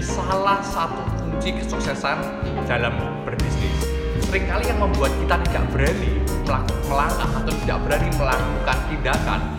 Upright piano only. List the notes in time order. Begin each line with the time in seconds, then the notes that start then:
Already playing: G#3 C4 F4 G#4 C5
0.08 F1 F2 G#3 C#4 F4 A#4
0.49 G#3 C#4 F4 G4
0.90 G#3 C#4 F4 G4
1.31 G#3 C#4 F4 C#5
1.73 G#3 C#4 F4 A#4
2.14 G#3 C#4 F4 C#5
2.56 G#3 C#4 F4 G4
2.97 G#3 C#4 F4 A#4
3.39 C3 G3 C4 D#4 A#4
3.80 G3 C4 D#4 A#4
4.22 G3 C4 D#4 A#4
4.63 A#3 C4 D#4 F4
5.03 G3 C4 D#4 A#4
5.45 G3 C4 D#4 A#4
5.86 G3 C4 D#4 A#4
6.27 G3 C4 D#4 A#4
6.68 G#3 D#4 F4 C5
7.09 G#3 D#4 F4 C5
7.50 G#3 D#4 F4 G#4
7.91 G#3 D#4 F4 G5
8.32 G#3 D#4 F4 C5
8.73 G#3 D#4 F4 C5
9.13 G#3 D#4 F4 C5